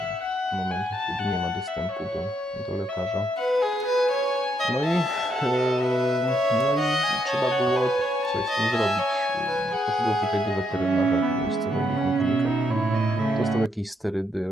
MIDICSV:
0, 0, Header, 1, 5, 480
1, 0, Start_track
1, 0, Tempo, 972447
1, 1426, Time_signature, 4, 2, 24, 8
1, 3829, Tempo, 985222
1, 6704, End_track
2, 0, Start_track
2, 0, Title_t, "Violin"
2, 0, Program_c, 0, 40
2, 0, Note_on_c, 0, 76, 82
2, 105, Note_off_c, 0, 76, 0
2, 108, Note_on_c, 0, 78, 72
2, 350, Note_on_c, 0, 80, 70
2, 357, Note_off_c, 0, 78, 0
2, 465, Note_off_c, 0, 80, 0
2, 468, Note_on_c, 0, 81, 73
2, 586, Note_on_c, 0, 78, 78
2, 594, Note_off_c, 0, 81, 0
2, 827, Note_on_c, 0, 76, 69
2, 834, Note_off_c, 0, 78, 0
2, 944, Note_off_c, 0, 76, 0
2, 947, Note_on_c, 0, 73, 78
2, 1424, Note_on_c, 0, 76, 65
2, 1431, Note_off_c, 0, 73, 0
2, 1661, Note_off_c, 0, 76, 0
2, 1664, Note_on_c, 0, 78, 66
2, 1704, Note_off_c, 0, 78, 0
2, 1782, Note_on_c, 0, 80, 77
2, 2386, Note_on_c, 0, 81, 69
2, 2393, Note_off_c, 0, 80, 0
2, 2623, Note_off_c, 0, 81, 0
2, 2626, Note_on_c, 0, 78, 65
2, 2749, Note_on_c, 0, 75, 67
2, 2756, Note_off_c, 0, 78, 0
2, 2866, Note_on_c, 0, 76, 73
2, 2873, Note_off_c, 0, 75, 0
2, 3346, Note_off_c, 0, 76, 0
2, 3349, Note_on_c, 0, 78, 67
2, 3471, Note_on_c, 0, 80, 61
2, 3478, Note_off_c, 0, 78, 0
2, 3587, Note_off_c, 0, 80, 0
2, 3590, Note_on_c, 0, 81, 69
2, 3712, Note_on_c, 0, 78, 70
2, 3720, Note_off_c, 0, 81, 0
2, 3833, Note_on_c, 0, 80, 79
2, 3841, Note_off_c, 0, 78, 0
2, 4066, Note_off_c, 0, 80, 0
2, 4069, Note_on_c, 0, 81, 72
2, 4310, Note_on_c, 0, 80, 77
2, 4318, Note_off_c, 0, 81, 0
2, 4791, Note_on_c, 0, 78, 72
2, 4798, Note_off_c, 0, 80, 0
2, 5032, Note_on_c, 0, 76, 62
2, 5039, Note_off_c, 0, 78, 0
2, 5151, Note_off_c, 0, 76, 0
2, 5154, Note_on_c, 0, 75, 55
2, 5272, Note_off_c, 0, 75, 0
2, 5276, Note_on_c, 0, 76, 57
2, 5738, Note_off_c, 0, 76, 0
2, 5759, Note_on_c, 0, 78, 55
2, 5993, Note_off_c, 0, 78, 0
2, 5999, Note_on_c, 0, 76, 52
2, 6239, Note_on_c, 0, 73, 59
2, 6246, Note_off_c, 0, 76, 0
2, 6357, Note_on_c, 0, 75, 56
2, 6365, Note_off_c, 0, 73, 0
2, 6475, Note_on_c, 0, 76, 53
2, 6483, Note_off_c, 0, 75, 0
2, 6595, Note_on_c, 0, 78, 50
2, 6602, Note_off_c, 0, 76, 0
2, 6704, Note_off_c, 0, 78, 0
2, 6704, End_track
3, 0, Start_track
3, 0, Title_t, "Violin"
3, 0, Program_c, 1, 40
3, 1668, Note_on_c, 1, 71, 83
3, 1786, Note_on_c, 1, 68, 82
3, 1794, Note_off_c, 1, 71, 0
3, 1902, Note_off_c, 1, 68, 0
3, 1905, Note_on_c, 1, 71, 93
3, 2023, Note_off_c, 1, 71, 0
3, 2025, Note_on_c, 1, 73, 82
3, 2262, Note_off_c, 1, 73, 0
3, 2269, Note_on_c, 1, 75, 89
3, 2308, Note_off_c, 1, 75, 0
3, 2390, Note_on_c, 1, 76, 82
3, 2624, Note_off_c, 1, 76, 0
3, 2629, Note_on_c, 1, 69, 85
3, 2864, Note_off_c, 1, 69, 0
3, 2867, Note_on_c, 1, 71, 90
3, 3103, Note_off_c, 1, 71, 0
3, 3110, Note_on_c, 1, 73, 98
3, 3345, Note_off_c, 1, 73, 0
3, 3350, Note_on_c, 1, 75, 102
3, 3586, Note_off_c, 1, 75, 0
3, 3590, Note_on_c, 1, 73, 92
3, 3831, Note_on_c, 1, 71, 89
3, 3838, Note_off_c, 1, 73, 0
3, 3951, Note_on_c, 1, 73, 81
3, 3959, Note_off_c, 1, 71, 0
3, 4184, Note_off_c, 1, 73, 0
3, 4187, Note_on_c, 1, 75, 84
3, 4305, Note_off_c, 1, 75, 0
3, 4308, Note_on_c, 1, 76, 81
3, 4428, Note_on_c, 1, 73, 82
3, 4435, Note_off_c, 1, 76, 0
3, 4665, Note_off_c, 1, 73, 0
3, 4668, Note_on_c, 1, 71, 77
3, 4787, Note_off_c, 1, 71, 0
3, 4790, Note_on_c, 1, 68, 92
3, 5265, Note_off_c, 1, 68, 0
3, 6704, End_track
4, 0, Start_track
4, 0, Title_t, "Viola"
4, 0, Program_c, 2, 41
4, 5276, Note_on_c, 2, 61, 72
4, 5519, Note_on_c, 2, 59, 56
4, 5526, Note_off_c, 2, 61, 0
4, 5637, Note_on_c, 2, 56, 57
4, 5645, Note_off_c, 2, 59, 0
4, 5757, Note_off_c, 2, 56, 0
4, 5760, Note_on_c, 2, 59, 56
4, 5880, Note_on_c, 2, 61, 53
4, 5888, Note_off_c, 2, 59, 0
4, 6117, Note_on_c, 2, 63, 58
4, 6125, Note_off_c, 2, 61, 0
4, 6235, Note_on_c, 2, 64, 65
4, 6243, Note_off_c, 2, 63, 0
4, 6473, Note_off_c, 2, 64, 0
4, 6475, Note_on_c, 2, 57, 56
4, 6704, Note_off_c, 2, 57, 0
4, 6704, End_track
5, 0, Start_track
5, 0, Title_t, "Cello"
5, 0, Program_c, 3, 42
5, 5276, Note_on_c, 3, 52, 52
5, 5759, Note_on_c, 3, 49, 56
5, 5766, Note_off_c, 3, 52, 0
5, 5998, Note_on_c, 3, 47, 53
5, 6005, Note_off_c, 3, 49, 0
5, 6235, Note_on_c, 3, 45, 61
5, 6243, Note_off_c, 3, 47, 0
5, 6472, Note_off_c, 3, 45, 0
5, 6475, Note_on_c, 3, 49, 52
5, 6704, Note_off_c, 3, 49, 0
5, 6704, End_track
0, 0, End_of_file